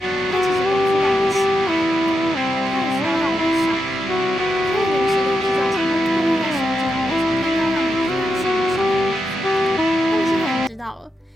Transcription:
0.00 0.31 F#3 medium
0.00 0.31 B3 medium
0.00 0.32 D4 medium
0.00 0.31 F#4 medium
0.31 1.00 G3 medium
0.31 1.00 B3 loud
0.31 1.01 E4 medium
0.31 0.67 F#4 loud
0.66 1.33 G4 loud
1.00 1.32 G3 medium
1.00 1.33 B3 medium
1.00 1.33 E4 loud
1.33 1.67 G3 medium
1.33 1.68 B3 loud
1.33 1.68 E4 medium
1.33 1.70 G4 loud
1.68 2.36 G3 medium
1.68 2.36 B3 medium
1.68 2.37 E4 medium
1.68 2.38 E4 loud
2.36 3.04 G3 loud
2.36 3.03 C4 loud
2.36 3.06 C4 medium
2.36 3.04 E4 loud
3.04 3.38 G3 medium
3.04 3.37 C4 medium
3.04 3.37 E4 loud
3.04 3.39 E4 loud
3.38 3.72 G3 loud
3.38 3.72 C4 medium
3.38 3.76 E4 loud
3.38 3.74 E4 medium
3.73 4.38 G3 medium
3.73 4.38 C4 medium
3.73 4.39 E4 medium
4.07 4.37 F#4 loud
4.38 5.07 G3 medium
4.38 5.07 B3 loud
4.38 5.08 E4 loud
4.38 4.77 F#4 loud
4.76 5.42 G4 loud
5.07 5.41 G3 medium
5.07 5.40 B3 medium
5.07 5.41 E4 loud
5.41 5.73 G3 medium
5.41 5.74 B3 loud
5.41 5.75 E4 loud
5.41 5.78 G4 loud
5.74 6.42 G3 medium
5.74 6.43 B3 medium
5.74 6.43 E4 loud
5.74 6.46 E4 loud
6.42 7.09 G3 loud
6.42 7.09 C4 loud
6.42 7.13 C4 medium
6.42 7.10 E4 loud
7.09 7.43 G3 medium
7.09 7.43 C4 medium
7.09 7.43 E4 medium
7.09 7.42 E4 loud
7.43 7.76 G3 loud
7.43 7.75 C4 medium
7.43 8.10 E4 medium
7.43 7.77 E4 loud
7.76 8.44 G3 medium
7.76 8.42 C4 medium
7.76 8.45 E4 medium
8.09 8.43 F#4 medium
8.43 9.11 G3 loud
8.43 9.12 B3 loud
8.43 9.12 E4 loud
8.43 8.75 F#4 loud
8.78 9.15 G4 loud
9.11 9.44 G3 medium
9.11 9.45 B3 medium
9.11 9.45 E4 medium
9.44 9.78 G3 loud
9.44 9.78 B3 loud
9.44 9.79 E4 loud
9.44 9.76 G4 loud
9.78 10.45 G3 medium
9.78 10.45 B3 medium
9.78 10.48 E4 loud
9.78 10.46 E4 loud
10.45 10.67 G3 medium
10.45 10.67 C4 loud
10.45 10.67 C4 medium
10.45 10.67 E4 loud

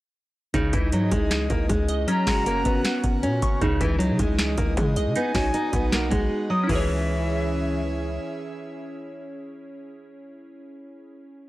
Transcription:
0.54 0.72 C#2 loud
0.54 0.71 C#3 loud
0.54 2.06 E3 medium
0.54 5.12 C#4 medium
0.54 1.50 D#4 loud
0.54 2.06 G#4 medium
0.54 2.06 D#5 medium
0.54 kick loud
0.54 closed hi-hat medium
0.73 0.94 C#2 loud
0.73 0.91 E3 medium
0.73 1.69 E4 medium
0.73 kick loud
0.73 closed hi-hat medium
0.92 1.11 G#2 loud
0.92 1.10 F#3 medium
0.92 closed hi-hat medium
1.11 1.49 C#2 loud
1.11 1.48 G#3 medium
1.11 kick medium
1.11 closed hi-hat medium
1.31 finger snap loud
1.31 snare loud
1.31 closed hi-hat medium
1.50 1.69 C#2 loud
1.50 1.68 A#3 medium
1.50 kick medium
1.50 closed hi-hat medium
1.69 2.06 C#2 loud
1.69 2.05 G#3 medium
1.69 kick medium
1.69 closed hi-hat medium
1.89 2.08 D#5 medium
1.89 closed hi-hat medium
2.07 2.25 F#3 medium
2.07 3.04 C#4 loud
2.07 3.60 F#4 medium
2.07 3.60 A#4 medium
2.07 3.60 F#5 medium
2.07 2.81 A#5 loud
2.07 closed hi-hat medium
2.27 2.64 F#1 loud
2.27 2.44 G#3 medium
2.27 3.23 F#4 medium
2.27 finger snap medium
2.27 kick medium
2.27 snare loud
2.27 open hi-hat medium
2.46 2.64 A#3 medium
2.46 closed hi-hat medium
2.65 2.84 F#1 loud
2.65 3.20 B3 medium
2.65 kick medium
2.65 closed hi-hat medium
2.85 3.21 F#5 medium
2.85 finger snap loud
2.85 snare loud
2.85 closed hi-hat medium
3.04 3.25 F#1 loud
3.04 kick loud
3.04 closed hi-hat medium
3.23 3.41 A#2 loud
3.23 3.59 C#4 medium
3.23 closed hi-hat medium
3.42 3.61 F#1 loud
3.42 3.62 C#6 medium
3.42 kick loud
3.42 closed hi-hat medium
3.61 3.80 C#2 loud
3.61 3.79 C#3 loud
3.61 5.14 E3 medium
3.61 4.58 D#4 loud
3.61 5.14 G#4 medium
3.61 6.66 D#5 medium
3.61 kick loud
3.61 closed hi-hat medium
3.81 4.12 C#2 loud
3.81 3.98 E3 medium
3.81 4.77 E4 medium
3.81 kick medium
3.81 closed hi-hat medium
3.99 4.17 F#3 medium
3.99 closed hi-hat medium
4.10 4.19 C#3 loud
4.19 4.56 C#2 loud
4.19 4.56 G#3 medium
4.19 kick medium
4.19 closed hi-hat medium
4.39 finger snap medium
4.39 snare loud
4.39 closed hi-hat medium
4.58 4.76 C#2 loud
4.58 4.75 A#3 medium
4.58 kick medium
4.58 closed hi-hat medium
4.77 4.98 C#3 loud
4.77 5.13 G#3 medium
4.77 kick medium
4.77 closed hi-hat medium
4.96 5.08 B1 loud
4.96 5.16 D#5 medium
4.96 closed hi-hat medium
5.06 5.15 C#3 loud
5.15 6.68 B3 medium
5.15 5.33 B3 loud
5.15 6.68 D#4 medium
5.15 6.12 D#4 medium
5.15 6.68 F#4 medium
5.15 5.88 G#5 loud
5.15 closed hi-hat medium
5.35 5.53 B1 loud
5.35 5.52 C#4 medium
5.35 6.31 F#4 medium
5.35 finger snap medium
5.35 kick medium
5.35 snare loud
5.35 open hi-hat medium
5.54 5.71 D#4 medium
5.54 closed hi-hat medium
5.73 6.10 B1 loud
5.73 5.91 B3 medium
5.73 kick loud
5.73 closed hi-hat medium
5.92 6.10 A#3 medium
5.92 6.28 F#5 medium
5.92 finger snap loud
5.92 snare loud
5.92 closed hi-hat medium
6.11 6.31 B1 loud
6.11 6.47 G#3 medium
6.11 kick medium
6.11 closed hi-hat medium
6.50 6.67 F#3 medium
6.50 6.69 D#6 medium
6.63 9.78 C#4 medium
6.63 9.82 E4 medium
6.69 8.19 C#2 loud
6.69 7.81 E3 medium
6.69 9.84 C#4 medium
6.69 9.84 E4 medium
6.69 9.84 G#4 medium
6.69 9.86 G#4 medium
6.69 9.84 E5 medium
6.69 7.81 E5 medium
6.69 kick loud
6.69 crash medium
6.75 9.90 C#5 loud

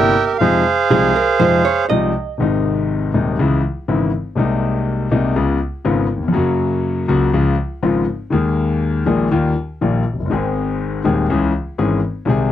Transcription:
0.00 0.12 G1 medium
0.00 0.12 G2 medium
0.00 0.12 C3 medium
0.00 0.12 G3 medium
0.00 0.12 A#3 medium
0.00 0.12 E4 medium
0.00 0.37 G4 medium
0.00 0.37 A#4 medium
0.00 0.25 E5 medium
0.00 0.25 G5 medium
0.27 0.33 E5 medium
0.38 0.62 F2 medium
0.38 0.61 C3 medium
0.38 0.62 F3 medium
0.38 0.62 G#3 medium
0.38 0.62 D#4 medium
0.38 1.86 G#4 medium
0.38 1.86 C5 medium
0.38 1.84 F5 medium
0.90 1.11 C2 medium
0.90 1.11 C3 medium
0.90 1.11 F3 medium
0.90 1.11 G#3 medium
0.90 1.11 D#4 medium
0.90 1.16 G#4 medium
1.16 1.41 A#4 medium
1.39 1.61 F2 medium
1.39 1.60 C3 medium
1.39 1.61 F3 medium
1.39 1.61 G#3 medium
1.39 1.61 D#4 medium
1.39 1.64 C5 medium
1.65 1.89 C#5 medium
1.89 2.11 C2 medium
1.89 2.11 C3 medium
1.89 2.11 F3 medium
1.89 2.11 G#3 medium
1.89 2.11 D#4 medium
1.89 2.36 D#5 medium
2.38 3.11 G#1 medium
2.38 3.11 G#2 medium
2.38 3.10 C3 medium
2.38 3.10 D#3 medium
2.38 3.11 G#3 medium
2.42 3.12 D#4 medium
3.14 3.35 D#1 medium
3.14 3.35 D#2 medium
3.14 3.35 C3 medium
3.14 3.35 D#3 medium
3.14 3.35 G#3 medium
3.14 3.35 D#4 medium
3.39 3.60 C#2 medium
3.39 3.60 C#3 medium
3.39 3.60 E3 medium
3.39 3.60 G#3 medium
3.39 3.60 E4 medium
3.88 4.09 G#1 medium
3.88 4.09 G#2 medium
3.88 4.09 C#3 medium
3.88 4.09 E3 medium
3.88 4.09 G#3 medium
3.88 4.10 E4 medium
4.36 5.08 C2 medium
4.36 5.08 C3 medium
4.36 5.07 G#3 medium
4.36 5.08 A#3 medium
4.36 5.09 D#4 medium
5.11 5.32 C2 medium
5.11 5.32 C3 medium
5.11 5.32 G#3 medium
5.11 5.32 A#3 medium
5.11 5.33 D#4 medium
5.36 5.57 C#2 medium
5.36 5.57 C#3 medium
5.36 5.57 G#3 medium
5.36 5.57 B3 medium
5.36 5.57 F4 medium
5.85 6.06 G#1 medium
5.85 6.06 G#2 medium
5.85 6.06 C#3 medium
5.85 6.06 G#3 medium
5.85 6.06 B3 medium
5.85 6.06 F4 medium
6.16 6.22 D#2 soft
6.22 6.29 E2 medium
6.28 6.35 F2 medium
6.33 7.05 F#2 medium
6.33 7.04 C#3 medium
6.33 7.05 F#3 medium
6.33 7.05 A#3 medium
6.37 7.06 F#4 medium
7.08 7.29 C#2 medium
7.08 7.29 C#3 medium
7.08 7.29 F#3 medium
7.08 7.29 A#3 medium
7.08 7.30 F#4 medium
7.33 7.54 C#2 medium
7.33 7.54 C#3 medium
7.33 7.54 F3 medium
7.33 7.54 G#3 medium
7.33 7.54 F4 medium
7.83 8.03 G#1 medium
7.83 8.03 G#2 medium
7.83 8.03 C#3 medium
7.83 8.03 F3 medium
7.83 8.03 G#3 medium
7.83 8.04 F4 medium
8.30 9.02 D#2 medium
8.30 8.32 D#3 medium
8.30 9.03 D#3 medium
8.30 9.02 G#3 medium
8.30 9.03 A#3 medium
8.34 9.04 G#4 medium
9.06 9.27 A#1 medium
9.06 9.27 A#2 medium
9.06 9.27 D#3 medium
9.06 9.27 G#3 medium
9.06 9.27 A#3 medium
9.06 9.27 G#4 medium
9.31 9.52 D#2 medium
9.31 9.52 D#3 medium
9.31 9.52 G3 medium
9.31 9.52 A#3 medium
9.31 9.52 F4 medium
9.81 10.02 A#1 medium
9.81 10.02 A#2 medium
9.81 10.02 D#3 medium
9.81 10.02 G3 medium
9.81 10.02 A#3 medium
9.81 10.02 F4 medium
10.13 10.18 F1 soft
10.19 10.25 F#1 medium
10.25 10.31 G1 medium
10.30 11.01 G#1 medium
10.30 11.01 G#2 medium
10.30 11.01 D#3 medium
10.30 11.01 G#3 medium
10.30 11.02 C4 medium
10.30 11.02 G#4 medium
11.04 11.26 D#1 medium
11.04 11.26 D#2 medium
11.04 11.25 D#3 medium
11.04 11.25 G#3 medium
11.04 11.26 C4 medium
11.04 11.26 G#4 medium
11.29 11.50 C#2 medium
11.29 11.50 C#3 medium
11.29 11.50 E3 medium
11.29 11.50 G#3 medium
11.29 11.50 C#4 medium
11.29 11.51 G#4 medium
11.78 11.99 G#1 medium
11.78 11.99 G#2 medium
11.78 11.99 E3 medium
11.78 11.99 G#3 medium
11.78 11.99 C#4 medium
11.78 11.99 G#4 medium
12.25 12.51 C2 medium
12.25 12.51 C3 medium
12.25 12.51 D#3 medium
12.25 12.51 G#3 medium
12.25 12.51 C4 medium
12.29 12.51 G#4 medium

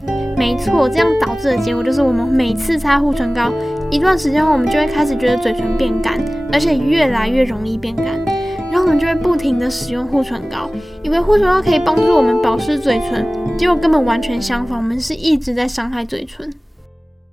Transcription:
0.00 0.30 A2 medium
0.00 1.53 C#4 medium
0.08 0.37 G4 medium
0.37 0.67 F4 medium
0.65 1.20 A3 medium
0.65 0.97 G4 medium
0.98 1.26 A4 loud
1.26 1.50 G4 medium
1.51 1.57 F4 medium
1.57 2.12 A2 medium
1.57 3.12 E4 medium
2.49 3.06 A3 medium
3.13 3.44 E4 soft
3.43 4.00 D2 medium
3.43 4.36 D3 soft
3.43 4.06 D4 soft
3.43 4.37 E4 soft
3.43 4.37 A4 soft
4.06 4.97 D4 soft
4.37 4.92 D3 medium
4.37 5.28 E4 medium
4.67 5.27 G4 loud
4.98 5.25 D4 soft
5.27 5.82 D2 medium
5.27 6.18 F4 medium
5.59 6.79 E4 medium
6.18 6.48 D3 medium
6.18 7.08 D4 medium
6.49 6.78 D3 soft
6.80 7.09 D3 soft
7.07 7.62 E2 medium
7.07 9.19 G3 soft
7.98 8.52 E3 medium
7.98 8.26 E4 medium
8.27 8.58 G4 loud
8.58 8.85 E4 medium
8.87 9.44 G2 medium
8.87 10.10 E4 medium
9.21 9.51 B3 soft
9.52 10.71 B3 soft
9.81 10.36 D3 medium
10.12 10.70 G4 soft
10.42 10.76 E4 soft
10.73 11.29 D2 medium
10.73 11.35 A3 soft
11.05 11.66 D4 soft
11.36 12.53 A3 soft
11.66 12.20 D3 medium
11.66 12.57 F4 medium
11.97 12.57 A4 loud
12.57 13.11 D2 medium
12.57 13.47 G4 loud
12.89 13.76 F4 medium
13.16 14.32 A3 soft
13.46 13.99 D3 medium
13.46 14.37 E4 medium
13.77 14.05 D4 soft
14.07 14.33 D4 soft
14.37 14.80 E2 medium
14.37 14.80 G3 medium

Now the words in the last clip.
没错，这样导致的结果就是，我们每次擦护唇膏一段时间后，我们就会开始觉得嘴唇变干，而且越来越容易变干。然后我们就会不停地使用护唇膏，以为护唇膏可以帮助我们保湿嘴唇，结果根本完全相反，我们是一直在伤害嘴唇。